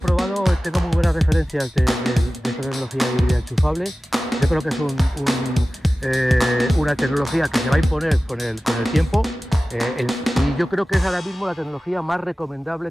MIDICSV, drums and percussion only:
0, 0, Header, 1, 2, 480
1, 0, Start_track
1, 0, Tempo, 566038
1, 1118, Time_signature, 4, 2, 24, 8
1, 10431, End_track
2, 0, Start_track
2, 0, Title_t, "Drums"
2, 66, Note_on_c, 9, 42, 51
2, 68, Note_on_c, 9, 36, 94
2, 151, Note_off_c, 9, 42, 0
2, 152, Note_off_c, 9, 36, 0
2, 158, Note_on_c, 9, 38, 68
2, 159, Note_on_c, 9, 42, 74
2, 243, Note_off_c, 9, 38, 0
2, 244, Note_off_c, 9, 42, 0
2, 307, Note_on_c, 9, 42, 67
2, 392, Note_off_c, 9, 42, 0
2, 395, Note_on_c, 9, 36, 93
2, 395, Note_on_c, 9, 39, 69
2, 396, Note_on_c, 9, 42, 67
2, 397, Note_on_c, 9, 54, 70
2, 480, Note_off_c, 9, 36, 0
2, 480, Note_off_c, 9, 39, 0
2, 481, Note_off_c, 9, 42, 0
2, 481, Note_off_c, 9, 54, 0
2, 547, Note_on_c, 9, 42, 60
2, 632, Note_off_c, 9, 42, 0
2, 635, Note_on_c, 9, 39, 82
2, 636, Note_on_c, 9, 42, 76
2, 637, Note_on_c, 9, 36, 58
2, 720, Note_off_c, 9, 39, 0
2, 720, Note_off_c, 9, 42, 0
2, 722, Note_off_c, 9, 36, 0
2, 785, Note_on_c, 9, 42, 54
2, 786, Note_on_c, 9, 36, 68
2, 870, Note_off_c, 9, 42, 0
2, 871, Note_off_c, 9, 36, 0
2, 878, Note_on_c, 9, 36, 97
2, 878, Note_on_c, 9, 46, 72
2, 963, Note_off_c, 9, 36, 0
2, 963, Note_off_c, 9, 46, 0
2, 1027, Note_on_c, 9, 36, 99
2, 1028, Note_on_c, 9, 42, 66
2, 1112, Note_off_c, 9, 36, 0
2, 1112, Note_off_c, 9, 42, 0
2, 1119, Note_on_c, 9, 36, 110
2, 1119, Note_on_c, 9, 42, 75
2, 1119, Note_on_c, 9, 54, 66
2, 1204, Note_off_c, 9, 36, 0
2, 1204, Note_off_c, 9, 42, 0
2, 1204, Note_off_c, 9, 54, 0
2, 1269, Note_on_c, 9, 42, 54
2, 1354, Note_off_c, 9, 42, 0
2, 1359, Note_on_c, 9, 42, 93
2, 1359, Note_on_c, 9, 54, 68
2, 1444, Note_off_c, 9, 42, 0
2, 1444, Note_off_c, 9, 54, 0
2, 1508, Note_on_c, 9, 36, 100
2, 1509, Note_on_c, 9, 42, 58
2, 1592, Note_on_c, 9, 39, 91
2, 1593, Note_off_c, 9, 36, 0
2, 1594, Note_off_c, 9, 42, 0
2, 1597, Note_on_c, 9, 54, 88
2, 1598, Note_on_c, 9, 38, 124
2, 1599, Note_off_c, 9, 39, 0
2, 1599, Note_on_c, 9, 39, 93
2, 1599, Note_on_c, 9, 42, 77
2, 1682, Note_off_c, 9, 54, 0
2, 1683, Note_off_c, 9, 38, 0
2, 1684, Note_off_c, 9, 39, 0
2, 1684, Note_off_c, 9, 42, 0
2, 1746, Note_on_c, 9, 38, 71
2, 1746, Note_on_c, 9, 42, 54
2, 1830, Note_off_c, 9, 42, 0
2, 1831, Note_off_c, 9, 38, 0
2, 1836, Note_on_c, 9, 36, 107
2, 1836, Note_on_c, 9, 54, 71
2, 1837, Note_on_c, 9, 46, 75
2, 1921, Note_off_c, 9, 36, 0
2, 1921, Note_off_c, 9, 54, 0
2, 1922, Note_off_c, 9, 46, 0
2, 1990, Note_on_c, 9, 42, 53
2, 2075, Note_off_c, 9, 42, 0
2, 2077, Note_on_c, 9, 38, 70
2, 2079, Note_on_c, 9, 42, 75
2, 2162, Note_off_c, 9, 38, 0
2, 2163, Note_off_c, 9, 42, 0
2, 2228, Note_on_c, 9, 42, 62
2, 2311, Note_on_c, 9, 39, 68
2, 2312, Note_off_c, 9, 42, 0
2, 2320, Note_on_c, 9, 42, 66
2, 2321, Note_on_c, 9, 54, 71
2, 2396, Note_off_c, 9, 39, 0
2, 2405, Note_off_c, 9, 42, 0
2, 2406, Note_off_c, 9, 54, 0
2, 2467, Note_on_c, 9, 42, 59
2, 2548, Note_on_c, 9, 39, 84
2, 2552, Note_off_c, 9, 42, 0
2, 2555, Note_on_c, 9, 38, 106
2, 2555, Note_on_c, 9, 42, 73
2, 2556, Note_on_c, 9, 54, 89
2, 2557, Note_off_c, 9, 39, 0
2, 2557, Note_on_c, 9, 39, 84
2, 2639, Note_off_c, 9, 42, 0
2, 2640, Note_off_c, 9, 38, 0
2, 2641, Note_off_c, 9, 54, 0
2, 2642, Note_off_c, 9, 39, 0
2, 2703, Note_on_c, 9, 42, 50
2, 2704, Note_on_c, 9, 36, 99
2, 2788, Note_off_c, 9, 42, 0
2, 2789, Note_off_c, 9, 36, 0
2, 2792, Note_on_c, 9, 42, 73
2, 2792, Note_on_c, 9, 54, 65
2, 2798, Note_on_c, 9, 36, 93
2, 2876, Note_off_c, 9, 54, 0
2, 2877, Note_off_c, 9, 42, 0
2, 2883, Note_off_c, 9, 36, 0
2, 2945, Note_on_c, 9, 42, 59
2, 3030, Note_off_c, 9, 42, 0
2, 3033, Note_on_c, 9, 42, 81
2, 3033, Note_on_c, 9, 54, 65
2, 3036, Note_on_c, 9, 36, 115
2, 3118, Note_off_c, 9, 42, 0
2, 3118, Note_off_c, 9, 54, 0
2, 3120, Note_off_c, 9, 36, 0
2, 3183, Note_on_c, 9, 42, 50
2, 3268, Note_off_c, 9, 42, 0
2, 3271, Note_on_c, 9, 42, 99
2, 3271, Note_on_c, 9, 54, 72
2, 3356, Note_off_c, 9, 42, 0
2, 3356, Note_off_c, 9, 54, 0
2, 3422, Note_on_c, 9, 42, 59
2, 3506, Note_on_c, 9, 39, 104
2, 3507, Note_off_c, 9, 42, 0
2, 3512, Note_on_c, 9, 38, 119
2, 3512, Note_on_c, 9, 54, 86
2, 3514, Note_on_c, 9, 42, 70
2, 3519, Note_off_c, 9, 39, 0
2, 3519, Note_on_c, 9, 39, 94
2, 3597, Note_off_c, 9, 38, 0
2, 3597, Note_off_c, 9, 54, 0
2, 3599, Note_off_c, 9, 42, 0
2, 3604, Note_off_c, 9, 39, 0
2, 3663, Note_on_c, 9, 42, 56
2, 3664, Note_on_c, 9, 38, 70
2, 3748, Note_off_c, 9, 38, 0
2, 3748, Note_off_c, 9, 42, 0
2, 3749, Note_on_c, 9, 54, 67
2, 3750, Note_on_c, 9, 46, 65
2, 3754, Note_on_c, 9, 36, 96
2, 3834, Note_off_c, 9, 54, 0
2, 3835, Note_off_c, 9, 46, 0
2, 3839, Note_off_c, 9, 36, 0
2, 3904, Note_on_c, 9, 42, 53
2, 3989, Note_off_c, 9, 42, 0
2, 3996, Note_on_c, 9, 38, 68
2, 3997, Note_on_c, 9, 42, 78
2, 4081, Note_off_c, 9, 38, 0
2, 4082, Note_off_c, 9, 42, 0
2, 4147, Note_on_c, 9, 42, 62
2, 4232, Note_off_c, 9, 42, 0
2, 4232, Note_on_c, 9, 39, 64
2, 4236, Note_on_c, 9, 36, 103
2, 4239, Note_on_c, 9, 42, 67
2, 4240, Note_on_c, 9, 54, 71
2, 4316, Note_off_c, 9, 39, 0
2, 4321, Note_off_c, 9, 36, 0
2, 4324, Note_off_c, 9, 42, 0
2, 4325, Note_off_c, 9, 54, 0
2, 4386, Note_on_c, 9, 42, 60
2, 4471, Note_off_c, 9, 42, 0
2, 4472, Note_on_c, 9, 39, 83
2, 4473, Note_off_c, 9, 39, 0
2, 4473, Note_on_c, 9, 39, 88
2, 4479, Note_on_c, 9, 38, 107
2, 4479, Note_on_c, 9, 42, 65
2, 4480, Note_on_c, 9, 54, 91
2, 4558, Note_off_c, 9, 39, 0
2, 4563, Note_off_c, 9, 42, 0
2, 4564, Note_off_c, 9, 38, 0
2, 4565, Note_off_c, 9, 54, 0
2, 4627, Note_on_c, 9, 42, 51
2, 4712, Note_off_c, 9, 42, 0
2, 4718, Note_on_c, 9, 42, 71
2, 4718, Note_on_c, 9, 54, 63
2, 4720, Note_on_c, 9, 36, 91
2, 4803, Note_off_c, 9, 42, 0
2, 4803, Note_off_c, 9, 54, 0
2, 4805, Note_off_c, 9, 36, 0
2, 4869, Note_on_c, 9, 42, 59
2, 4954, Note_off_c, 9, 42, 0
2, 4960, Note_on_c, 9, 36, 107
2, 4961, Note_on_c, 9, 42, 77
2, 4961, Note_on_c, 9, 54, 70
2, 5044, Note_off_c, 9, 36, 0
2, 5046, Note_off_c, 9, 42, 0
2, 5046, Note_off_c, 9, 54, 0
2, 5111, Note_on_c, 9, 42, 49
2, 5196, Note_off_c, 9, 42, 0
2, 5202, Note_on_c, 9, 42, 98
2, 5202, Note_on_c, 9, 54, 68
2, 5287, Note_off_c, 9, 42, 0
2, 5287, Note_off_c, 9, 54, 0
2, 5351, Note_on_c, 9, 36, 94
2, 5355, Note_on_c, 9, 42, 60
2, 5436, Note_off_c, 9, 36, 0
2, 5438, Note_on_c, 9, 39, 97
2, 5439, Note_off_c, 9, 42, 0
2, 5444, Note_on_c, 9, 38, 115
2, 5444, Note_on_c, 9, 54, 82
2, 5446, Note_on_c, 9, 42, 80
2, 5523, Note_off_c, 9, 39, 0
2, 5528, Note_off_c, 9, 54, 0
2, 5529, Note_off_c, 9, 38, 0
2, 5531, Note_off_c, 9, 42, 0
2, 5598, Note_on_c, 9, 38, 66
2, 5598, Note_on_c, 9, 42, 54
2, 5680, Note_on_c, 9, 36, 101
2, 5682, Note_off_c, 9, 42, 0
2, 5683, Note_off_c, 9, 38, 0
2, 5685, Note_on_c, 9, 46, 67
2, 5685, Note_on_c, 9, 54, 73
2, 5765, Note_off_c, 9, 36, 0
2, 5769, Note_off_c, 9, 54, 0
2, 5770, Note_off_c, 9, 46, 0
2, 5837, Note_on_c, 9, 42, 53
2, 5922, Note_off_c, 9, 42, 0
2, 5926, Note_on_c, 9, 38, 70
2, 5927, Note_on_c, 9, 42, 77
2, 6011, Note_off_c, 9, 38, 0
2, 6012, Note_off_c, 9, 42, 0
2, 6077, Note_on_c, 9, 42, 62
2, 6158, Note_on_c, 9, 39, 69
2, 6161, Note_off_c, 9, 42, 0
2, 6168, Note_on_c, 9, 42, 65
2, 6168, Note_on_c, 9, 54, 70
2, 6243, Note_off_c, 9, 39, 0
2, 6252, Note_off_c, 9, 42, 0
2, 6253, Note_off_c, 9, 54, 0
2, 6319, Note_on_c, 9, 42, 58
2, 6398, Note_on_c, 9, 39, 79
2, 6401, Note_off_c, 9, 39, 0
2, 6401, Note_on_c, 9, 39, 81
2, 6404, Note_off_c, 9, 42, 0
2, 6407, Note_on_c, 9, 38, 108
2, 6407, Note_on_c, 9, 42, 66
2, 6408, Note_on_c, 9, 54, 98
2, 6485, Note_off_c, 9, 39, 0
2, 6492, Note_off_c, 9, 38, 0
2, 6492, Note_off_c, 9, 42, 0
2, 6493, Note_off_c, 9, 54, 0
2, 6550, Note_on_c, 9, 36, 100
2, 6554, Note_on_c, 9, 42, 52
2, 6635, Note_off_c, 9, 36, 0
2, 6639, Note_off_c, 9, 42, 0
2, 6642, Note_on_c, 9, 42, 74
2, 6642, Note_on_c, 9, 54, 60
2, 6643, Note_on_c, 9, 36, 89
2, 6727, Note_off_c, 9, 42, 0
2, 6727, Note_off_c, 9, 54, 0
2, 6728, Note_off_c, 9, 36, 0
2, 6791, Note_on_c, 9, 42, 60
2, 6876, Note_off_c, 9, 42, 0
2, 6881, Note_on_c, 9, 36, 114
2, 6881, Note_on_c, 9, 42, 83
2, 6881, Note_on_c, 9, 54, 67
2, 6966, Note_off_c, 9, 36, 0
2, 6966, Note_off_c, 9, 42, 0
2, 6966, Note_off_c, 9, 54, 0
2, 7031, Note_on_c, 9, 42, 48
2, 7116, Note_off_c, 9, 42, 0
2, 7122, Note_on_c, 9, 42, 100
2, 7122, Note_on_c, 9, 54, 67
2, 7206, Note_off_c, 9, 42, 0
2, 7207, Note_off_c, 9, 54, 0
2, 7272, Note_on_c, 9, 42, 57
2, 7352, Note_on_c, 9, 39, 90
2, 7356, Note_off_c, 9, 42, 0
2, 7358, Note_on_c, 9, 54, 89
2, 7359, Note_on_c, 9, 38, 112
2, 7360, Note_on_c, 9, 42, 71
2, 7362, Note_off_c, 9, 39, 0
2, 7362, Note_on_c, 9, 39, 91
2, 7443, Note_off_c, 9, 54, 0
2, 7444, Note_off_c, 9, 38, 0
2, 7445, Note_off_c, 9, 42, 0
2, 7447, Note_off_c, 9, 39, 0
2, 7509, Note_on_c, 9, 42, 55
2, 7510, Note_on_c, 9, 38, 66
2, 7594, Note_off_c, 9, 42, 0
2, 7595, Note_off_c, 9, 38, 0
2, 7596, Note_on_c, 9, 54, 67
2, 7597, Note_on_c, 9, 46, 72
2, 7599, Note_on_c, 9, 36, 105
2, 7681, Note_off_c, 9, 54, 0
2, 7682, Note_off_c, 9, 46, 0
2, 7683, Note_off_c, 9, 36, 0
2, 7749, Note_on_c, 9, 42, 51
2, 7751, Note_on_c, 9, 36, 90
2, 7834, Note_off_c, 9, 42, 0
2, 7836, Note_off_c, 9, 36, 0
2, 7838, Note_on_c, 9, 38, 67
2, 7839, Note_on_c, 9, 42, 75
2, 7923, Note_off_c, 9, 38, 0
2, 7924, Note_off_c, 9, 42, 0
2, 7988, Note_on_c, 9, 42, 61
2, 8072, Note_off_c, 9, 42, 0
2, 8077, Note_on_c, 9, 39, 66
2, 8078, Note_on_c, 9, 36, 98
2, 8078, Note_on_c, 9, 42, 67
2, 8078, Note_on_c, 9, 54, 66
2, 8162, Note_off_c, 9, 36, 0
2, 8162, Note_off_c, 9, 39, 0
2, 8162, Note_off_c, 9, 42, 0
2, 8163, Note_off_c, 9, 54, 0
2, 8229, Note_on_c, 9, 42, 52
2, 8314, Note_off_c, 9, 42, 0
2, 8317, Note_on_c, 9, 42, 69
2, 8318, Note_on_c, 9, 38, 59
2, 8320, Note_on_c, 9, 39, 81
2, 8402, Note_off_c, 9, 38, 0
2, 8402, Note_off_c, 9, 42, 0
2, 8405, Note_off_c, 9, 39, 0
2, 8467, Note_on_c, 9, 42, 52
2, 8552, Note_off_c, 9, 42, 0
2, 8555, Note_on_c, 9, 46, 73
2, 8556, Note_on_c, 9, 38, 98
2, 8639, Note_off_c, 9, 46, 0
2, 8640, Note_off_c, 9, 38, 0
2, 8703, Note_on_c, 9, 38, 96
2, 8703, Note_on_c, 9, 42, 54
2, 8788, Note_off_c, 9, 38, 0
2, 8788, Note_off_c, 9, 42, 0
2, 8788, Note_on_c, 9, 38, 86
2, 8795, Note_on_c, 9, 36, 105
2, 8797, Note_on_c, 9, 39, 89
2, 8873, Note_off_c, 9, 38, 0
2, 8880, Note_off_c, 9, 36, 0
2, 8882, Note_off_c, 9, 39, 0
2, 9272, Note_on_c, 9, 49, 87
2, 9274, Note_on_c, 9, 39, 75
2, 9275, Note_on_c, 9, 36, 105
2, 9357, Note_off_c, 9, 49, 0
2, 9359, Note_off_c, 9, 39, 0
2, 9360, Note_off_c, 9, 36, 0
2, 10431, End_track
0, 0, End_of_file